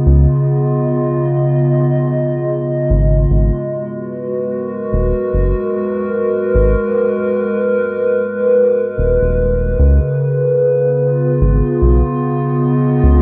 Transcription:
Already playing: C#3 B3 F4 D#5
0.06 C#2
2.90 G#1
3.30 G#1 G#3
3.70 F#4
3.96 B4
4.41 A#4
4.93 D#1
5.33 F#1
6.54 G#1
8.98 D#1
9.21 D#1
9.79 C#2 C#3
10.75 B3
11.02 F4
11.41 G#1
11.82 B1
12.54 D#5
13.03 C#2

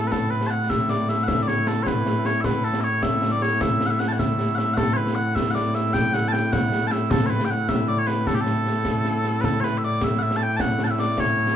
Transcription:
Already playing: A2 A3 E4
0.07 B4
0.12 A4, concert bass drum, snare
0.30 B4, snare
0.41 snare
0.47 F#5 A5
0.70 E5, concert bass drum, snare
0.89 D5, snare
1.09 E5, snare
1.24 F#5
1.28 E5, concert bass drum, snare
1.43 D5
1.48 C#5, snare
1.67 A4, snare
1.83 C#5, concert bass drum, snare
1.87 B4
2.06 snare
2.25 C#5, snare
2.41 B4 E5, concert bass drum, snare
2.64 A4, snare
2.74 snare
2.81 C#5 E5
3.03 E5, concert bass drum, snare
3.22 snare
3.32 D5
3.42 C#5, snare
3.61 E5, concert bass drum, snare
3.81 snare
3.86 F#5
3.91 E5
4.00 F#5, snare
4.08 A5
4.12 F#5
4.19 E5, concert bass drum, snare
4.39 snare
4.55 E5 F#5, snare
4.74 A4 F#5, concert bass drum, snare
4.93 B4 C#5
4.97 snare
5.07 snare
5.15 F#5
5.35 E5, concert bass drum, snare
5.51 F#5
5.55 D5, snare
5.75 E5, snare
5.93 G5, concert bass drum, snare
6.13 F#5, snare
6.28 A5
6.32 G5, snare
6.52 F#5, concert bass drum, snare
6.72 snare
6.87 A5
6.91 E5, snare
7.11 A4, concert bass drum, snare
7.26 B4 C#5
7.30 snare
7.40 snare
7.45 G5
7.50 F#5
7.69 E5, concert bass drum, snare
7.89 D5
7.98 C#5
8.07 B4, snare
8.27 A4, concert bass drum, snare
8.35 G4
8.41 A4
8.46 snare
8.66 snare
8.85 concert bass drum, snare
9.05 snare
9.24 snare
9.41 A4 B4, concert bass drum, snare
9.60 B4 C#5, snare
9.72 snare
9.78 E5
9.85 D5
10.02 E5, concert bass drum, snare
10.19 E5 F#5, snare
10.31 snare
10.36 A5
10.43 G5
10.50 snare
10.57 A5, concert bass drum, snare
10.61 F#5
10.79 snare
10.84 F#5 A5
10.89 E5, snare
10.98 D5, snare
11.08 snare
11.18 C#5, concert bass drum, snare
11.38 snare
11.47 snare

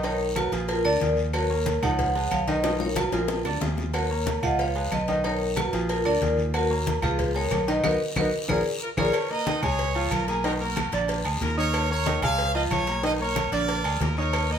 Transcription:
Already playing: B1
0.03 D#3 D#4 A#4 C#5 D#5, cowbell, low agogo, long guiro
0.20 high conga
0.36 F#3 F#4 A#4 B4, cowbell, high conga, low agogo, short guiro, claves
0.52 A#1 F3 F4 G#4, cowbell, high conga, low agogo, short guiro
0.68 F4 A#4, cowbell, high conga, low agogo, long guiro
0.85 D2 D3 D4 A#4 D5, high conga, low agogo, claves
1.00 D#2 F3 F4 G#4, cowbell, high conga, short guiro
1.17 high conga, short guiro
1.33 F#3 F#4 A#4 C#5 F#5, cowbell, high conga, low agogo, long guiro, claves
1.50 A#3 A#4 C#5, high conga
1.66 cowbell, high conga, low agogo, short guiro
1.82 C#2 F3 D#4 C#5 F#5, high conga, low conga, low agogo, short guiro, claves
1.99 cowbell, high conga, low conga, long guiro
2.15 G#3 G#4 B4, high conga, low agogo
2.31 B1 C#5 F5, cowbell, high conga, low agogo, short guiro, claves
2.48 D#3 D#4 B4 D#5, cowbell, high conga, short guiro
2.64 D#3 D#4 D#5, cowbell, high bongo, high conga, low agogo, long guiro
2.80 A#4 C#5, high bongo, high conga
2.96 F#3 F#4 A#4 B4, cowbell, high bongo, high conga, low agogo, short guiro, claves
3.12 A#1 F3 F4 G#4 A#4, cowbell, high bongo, high conga, low agogo, short guiro
3.28 cowbell, low bongo, high conga, low agogo, long guiro
3.45 D2 D3 D4 D5, low bongo, high conga, low agogo, claves
3.61 D#2 F3 F4 G#4, cowbell, low bongo, high conga, low timbale, short guiro
3.77 low bongo, high conga, short guiro
3.93 F#3 F#4 A#4 C#5 F#5, cowbell, high conga, low agogo, long guiro, claves
4.10 A#3 A#4 C#5, high conga
4.26 cowbell, high conga, low agogo, short guiro
4.42 C#2 F3 F4 D#5 F5 F#5, high conga, low conga, low agogo, short guiro, claves
4.59 C#5 F5, cowbell, high conga, long guiro
4.75 G#3 G#4 B4, high conga, low agogo
4.92 B1 B4 D#5, cowbell, high conga, low agogo, short guiro, claves
5.08 D#3 D#4 D#5, cowbell, high conga, short guiro
5.24 D#3 D#4 A#4 C#5 D#5, cowbell, high conga, low agogo, long guiro
5.41 high conga
5.56 F#3 F#4 A#4 B4, cowbell, high conga, low agogo, short guiro, claves
5.73 A#1 F3 F4 G#4, cowbell, high conga, low agogo, short guiro
5.89 F4 A#4, cowbell, high conga, low agogo, long guiro
6.05 D2 D3 D4 A#4 D5, high conga, low agogo, claves
6.22 D#2 F3 F4 G#4, cowbell, high conga, short guiro
6.38 high conga, short guiro
6.54 F#3 F#4 A#4 F#5, cowbell, high conga, low agogo, long guiro, claves
6.70 A#3 A#4 C#5, high conga
6.86 cowbell, high conga, low agogo, short guiro
7.02 C#2 F3 F4 G#4 B4 F5, high conga, low conga, low agogo, short guiro, claves
7.19 cowbell, high conga, low conga, long guiro
7.35 G#3 B3 G#4 A#4 C#5, high conga, low agogo
7.51 B1, cowbell, high conga, low timbale, low agogo, short guiro, claves
7.67 D#3 D#4 B4 D#5, cowbell, short guiro
7.83 B1 B3 D#4 F#4 A#4 B4 D#5, cowbell, high conga, high timbale, long guiro, claves
8.16 B1 B3 D#4 F#4 A#4 B4 D#5, cowbell, high conga, high timbale, long guiro, claves
8.48 A#1 F4 G#4 A#4 D5, cowbell, high conga, high timbale, long guiro, claves
8.82 F4 A#4
8.97 A#1 F4 G#4 A#4 C#5 D5, cowbell, high conga, high timbale, long guiro, claves
9.13 cowbell, low agogo, long guiro, claves
9.30 A#3 A#4 B4 D#5 A#5, high conga
9.46 D#3 D#4 D#5, cowbell, high conga, low agogo, short guiro
9.62 C#2 G#3 G#4 C#5 G#5, high conga, low conga, low agogo, short guiro, claves
9.79 cowbell, high conga, long guiro
9.95 F3 F4 F5, high conga, low agogo
10.11 B1 F4 A#4, cowbell, high conga, low agogo, short guiro, claves
10.28 A#3 F4 G#4 A#4 A#5, cowbell, short guiro
10.44 D#3 D#4 F#4 A#4 D#5, cowbell, high conga, low agogo, long guiro
10.61 A#3 F#4 A#4 A#5, high conga
10.76 cowbell, high conga, low agogo, short guiro, claves
10.92 A#1 D3 D4 D5, cowbell, high conga, low agogo, short guiro
11.08 cowbell, high conga, low agogo, long guiro
11.25 D2 G#3 G#4 G#5, high conga, low agogo, claves
11.41 D#2 F4 A#4, cowbell, high conga, short guiro
11.57 D#4 A#4 C#5 D#5 D#6, high conga, short guiro
11.74 cowbell, low agogo, long guiro, claves
11.90 A#3 A#4 C#5 A#5, high conga
12.06 D#3 D#4 D#5, cowbell, high conga, low agogo, short guiro
12.22 C#2 G#3 G#4 C#5 F5 G#5, high conga, low conga, low agogo, short guiro, claves
12.39 cowbell, high conga, long guiro
12.55 F3 F4 B4 D#5 F5, high conga, low agogo
12.71 B1 G#4 C#5, cowbell, high conga, low agogo, short guiro, claves
12.87 A#3 A#4 A#5, cowbell, short guiro
13.03 D#3 D#4 B4 D#5, cowbell, high conga, low agogo, long guiro
13.20 A#3 A#4 C#5 A#5, high conga
13.36 cowbell, high conga, low agogo, short guiro, claves
13.52 A#1 D3 D4 A#4 D5, cowbell, high conga, low agogo, short guiro
13.68 cowbell, high conga, low agogo, long guiro
13.84 D2 G#3 G#4 G#5, high conga, low agogo, claves
14.01 D#2 F4 A#4, cowbell, high conga, low timbale, short guiro
14.17 D#4 A#4 C#5 D#5 D#6, high conga, short guiro
14.33 cowbell, high conga, low agogo, long guiro, claves
14.50 A#3 A#4 B4 D#5 A#5, high conga

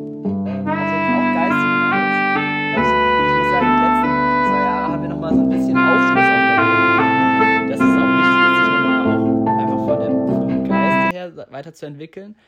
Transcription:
Already playing: A2 D3 A3
0.25 G2
0.66 D3 E4
1.08 B3
1.50 D3 F4
1.92 G3 G4
2.34 D3 A4
2.77 D2 B4
3.18 D3
3.61 B3 A4
4.03 D3 B4
4.46 G3
4.88 D3
5.30 C2 C3
5.51 C4
5.72 C3 F4
5.93 C4
6.15 A3 G4
6.36 C4
6.57 A2 A3 F4
6.78 C4
6.98 C3 A4
7.19 C4
7.39 A3 A4
7.60 C4
7.80 C2 C3 F4
8.01 C4
8.21 C3
8.43 C4
8.64 A3
8.84 C4
9.05 A2 A3
9.25 C4
9.46 C3 A5
9.67 C4
9.88 A3 D5
10.09 C4
10.29 C2 C3
10.49 C3
10.70 G3 E4
10.90 C3

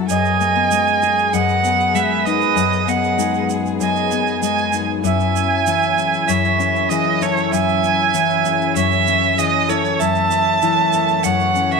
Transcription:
Already playing: F#2 F#3 A3
0.08 F#2 B3 G#4 D#5 G#5, shaker
0.25 shaker
0.41 A3, shaker
0.56 B3
0.70 G#3, shaker
0.87 shaker
1.02 G#4, shaker
1.18 shaker
1.33 F#2 D#5 F#5, shaker
1.49 shaker
1.64 B3, shaker
1.80 shaker
1.95 G#3 B4 E5, shaker
2.25 D#4 B4 D#5, shaker
2.42 shaker
2.56 F#2, shaker
2.73 shaker
2.87 B3 D#5 F#5, shaker
3.04 shaker
3.18 G#3 D#4, shaker
3.34 shaker
3.49 G#4, shaker
3.66 shaker
3.80 F#2 D#5 G#5, shaker
3.96 shaker
4.11 B3, shaker
4.27 shaker
4.42 G#3 D#5 G#5, shaker
4.58 shaker
4.73 D#4, shaker
5.03 F#2 C#4 E4 E5 G#5, shaker
5.20 shaker
5.35 C#4, shaker
5.66 E3 E4, shaker
5.82 shaker
5.97 G#4, shaker
6.14 shaker
6.28 F#2 C#5 E5, shaker
6.45 shaker
6.59 C#4, shaker
6.76 shaker
6.89 E3 G#4 D#5, shaker
7.21 E4 A4 C#5, shaker
7.37 shaker
7.52 F#2 E5 G#5, shaker
7.69 shaker
7.84 C#4, shaker
8.14 E3 E4, shaker
8.30 shaker
8.45 G#4, shaker
8.61 shaker
8.76 F#2 C#5 E5, shaker
8.92 shaker
9.07 C#4, shaker
9.23 shaker
9.37 E3 G#4 D#5, shaker
9.68 E4 A4 C#5, shaker
9.85 shaker
10.00 F#2 E3 A3 E5 A5, shaker
10.15 shaker
10.31 C#4, shaker
10.62 E3 E4, shaker
10.93 A4, shaker
11.08 shaker
11.23 F#2 C#5 F#5, shaker
11.40 shaker
11.55 C#4, shaker
11.71 C#5 E5, shaker

